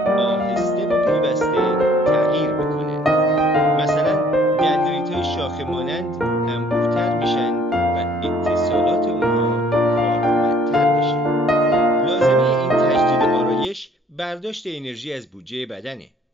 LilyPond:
<<
  \new Staff \with { instrumentName = "Grand piano" } { \time 3/4 \key d \phrygian \tempo 4 = 120 << { \tuplet 3/2 { d''4 f''8 ees''4 d''8 c''4 bes'8 } | a'8 c''8 d''2 | \key bes \major \tuplet 3/2 { ees''4 g''8 f''4 ees''8 } d''8 c''8 | g''4 f''4. r8 |
bes'4 d''8 f''8 g''4 | f''4. ees''8 f''4 | bes'4 d''8 f''8 g''4 | f''4. ees''8 f''4 |
c''4 ees''8 g''8 a''4 | } \\ { bes2. | c'2. | c'2. | d'2 c'4 |
r2. | r2. | r2. | r2. |
r2. | } >> }
  \new Staff \with { instrumentName = "Grand piano" } { \time 3/4 \key d \phrygian g4 f4 ees4 | fis4 ees4 d4 | \key bes \major ees4 d4 ees4 | f4 f,4 f4 |
bes,4 <bes d' f'>4 <bes d' f'>4 | f,4 <a ees' f'>4 <a ees' f'>4 | bes,4 <bes d' f'>4 <bes d' f'>4 | d4 <bes d' f'>4 <bes d' f'>4 |
c4 <a ees' f'>4 <a ees' f'>4 | }
>>